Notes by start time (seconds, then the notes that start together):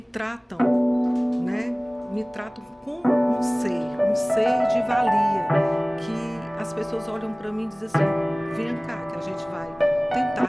0.60 B3 F#4 A4
0.65 D5
3.04 B3 F#4 A4
3.10 D5
3.99 D5
4.30 E5
4.46 F#5
4.60 E5
4.91 F#5
5.07 A5
5.50 E3 E4 G4
5.55 D5
7.94 E3 E4 G4
7.99 D5
9.81 D5
10.11 F#5
10.39 B3 F#4 A4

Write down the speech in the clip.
tratam né, me tratam como um ser, um ser de valia, que as pessoas olham para mim e dizem assim: venha cá, que a gente vai tentar